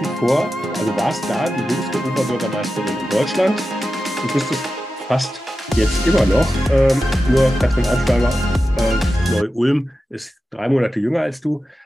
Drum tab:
CC |----------------|----------------|----------------|x---------------|
RD |----------------|----------------|----------------|--x---x---x---x-|
HH |xxoxxxoxxoo-xxox|xxo-xxoxxxo-xxox|xxo-xxox--------|xxoxxxoxxxo-xxox|
SD |o-----o-o--o--o-|o-o-o-o-o-o-o-o-|oooooooo------oo|----o-------o---|
BD |----------------|----------------|----------------|o---o---o---o---|

CC |----------------|
RD |--x---x---x---x-|
HH |xxoxxxoxoxoxxxox|
SD |----o-------o---|
BD |o---o---o---o---|